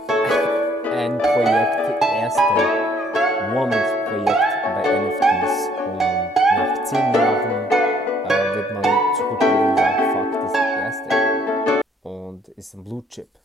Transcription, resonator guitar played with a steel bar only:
0.09 0.28 A4 medium
0.09 0.28 C#5 medium
0.31 1.19 B4 medium
0.31 1.23 D5 medium
1.24 1.42 D5 medium
1.24 1.44 F#5 medium
1.46 1.98 E5 medium
1.46 1.91 G#5 medium
1.91 2.01 F#5 medium
2.01 2.35 E5 medium
2.01 2.34 A5 loud
2.38 2.56 G#5 medium
2.38 2.58 B5 medium
2.59 3.11 C#5 medium
2.59 3.04 E5 medium
3.04 3.14 D5 medium
3.15 3.67 C#5 medium
3.15 3.73 F#5 medium
3.71 4.24 C#5 medium
3.71 4.25 E5 medium
4.26 4.81 E5 medium
4.26 4.71 F#5 medium
4.26 4.29 G#5 medium
4.26 4.72 A5 medium
4.84 5.19 D5 medium
4.84 5.22 F#5 medium
5.22 5.96 F#5 medium
5.22 5.79 A5 medium
5.79 6.01 G5 medium
6.00 6.34 D5 medium
6.00 6.35 F#5 medium
6.36 6.88 F#5 medium
6.36 6.94 A5 medium
6.94 7.12 E5 medium
6.94 7.12 G5 medium
7.14 7.66 D5 medium
7.14 7.72 F#5 medium
7.72 8.24 B4 medium
7.72 8.29 E5 medium
8.30 8.81 B4 medium
8.30 8.86 D5 medium
8.84 9.36 F#5 medium
8.84 9.36 B5 loud
9.40 9.74 E5 medium
9.40 9.77 G5 medium
9.77 10.50 F#5 medium
9.77 10.56 A5 loud
10.54 11.06 C#5 medium
10.54 11.10 F#5 medium
11.10 11.63 C#5 medium
11.10 11.63 E5 medium
11.68 11.82 A4 medium
11.68 11.82 D5 medium

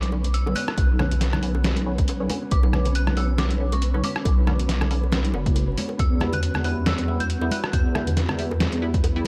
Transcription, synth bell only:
0.00 0.36 D6 loud
0.34 0.57 E6 loud
0.56 2.26 F#6 loud
2.52 2.96 D6 loud
2.95 3.18 F#6 loud
3.17 3.39 E6 loud
3.39 3.74 D6 loud
3.73 4.05 C#6 medium
4.04 5.30 D6 medium
6.00 6.34 E6 medium
6.34 6.64 F#6 loud
6.65 6.85 F#6 loud
6.87 7.21 E6 loud
7.20 7.53 G6 loud
7.52 7.72 F#6 loud
7.73 8.14 G6 loud

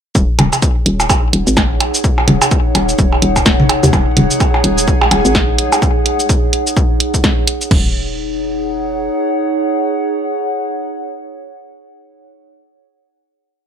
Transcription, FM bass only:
0.15 0.26 D#1 loud
0.39 0.49 D#1 loud
0.86 1.11 D#1 loud
1.10 1.29 G#1 medium
1.33 1.44 D#1 loud
1.47 1.82 G#1 medium
1.80 1.91 A#1 medium
2.28 2.38 D#1 loud
2.75 2.94 D#1 loud
2.99 3.17 D#1 loud
3.22 3.78 D#1 loud
3.83 3.91 D#2 medium
3.93 4.04 D#1 loud
4.17 4.27 D#1 loud
4.64 4.89 D#1 loud
4.88 5.06 G#1 medium
5.11 5.22 D#1 medium
5.25 5.60 G#1 medium
5.58 5.69 A#1 medium
7.71 9.09 D#1 loud

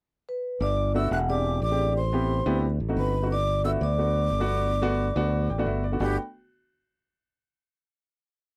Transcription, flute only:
0.62 0.93 D6 medium
0.95 1.11 E6 medium
1.13 1.19 F#6 medium
1.30 1.61 D6 medium
1.63 1.94 D6 medium
1.97 2.60 C6 medium
2.98 3.29 B5 medium
3.31 3.63 D6 medium
3.65 3.71 E6 medium
3.81 5.63 D6 medium
6.00 6.16 G4 medium

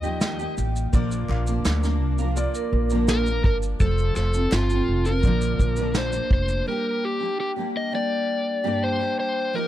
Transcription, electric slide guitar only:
0.00 0.54 D#5 medium
3.10 3.44 A#4 loud
3.46 3.55 A#4 medium
3.81 4.15 A4 medium
4.17 4.53 A4 loud
4.53 5.08 F4 medium
5.06 6.27 A#4 medium
5.98 6.32 C5 loud
6.33 6.68 C5 medium
6.68 7.04 A#4 medium
7.05 7.39 G4 loud
7.40 7.50 G4 loud
7.77 7.92 D#5 medium
7.95 8.86 D5 loud
8.84 9.16 C5 loud
9.20 9.56 C5 medium
9.55 9.67 A#4 loud

